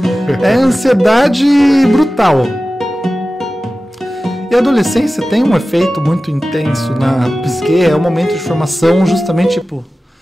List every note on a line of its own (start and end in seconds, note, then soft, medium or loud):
0.03 0.59 B2 medium
0.03 0.62 F#3 medium
0.03 3.55 D#4 medium
0.03 0.63 F#4 medium
0.03 0.38 B4 medium
0.39 0.98 B4 medium
0.63 1.19 F#3 medium
0.63 1.58 F#4 medium
1.00 1.84 B4 medium
1.24 1.79 F#3 medium
1.59 2.18 F#4 medium
1.83 2.39 F#3 medium
1.83 2.41 G#4 medium
2.20 2.41 F#4 medium
2.44 2.99 A#2 medium
2.44 3.03 F#4 medium
2.80 3.39 A#4 medium
3.04 3.59 F#3 medium
3.04 3.99 F#4 medium
3.40 4.24 A#4 medium
3.63 4.19 A#2 medium
4.00 4.59 F#4 medium
4.24 4.80 F#3 medium
4.24 4.82 A#4 medium
4.60 4.82 F#4 medium
4.85 5.40 G#2 medium
4.85 5.44 D#4 medium
5.21 5.80 A#4 medium
5.45 6.00 G#3 medium
5.45 6.41 D#4 medium
5.81 7.23 C#5 medium
6.05 6.61 D#3 medium
6.42 7.23 D#4 medium
6.65 7.01 A#2 medium
7.01 7.26 B2 medium
7.25 7.81 C#3 medium
7.25 7.85 F#4 medium
7.62 8.22 G#4 medium
7.85 8.41 F#3 medium
7.85 8.43 F#4 medium
8.23 8.44 G#4 medium
8.46 9.01 C#3 medium
8.46 9.06 F4 medium
8.83 9.43 G#4 medium
9.07 9.62 G#3 medium
9.07 9.62 F4 medium
9.44 9.62 B4 medium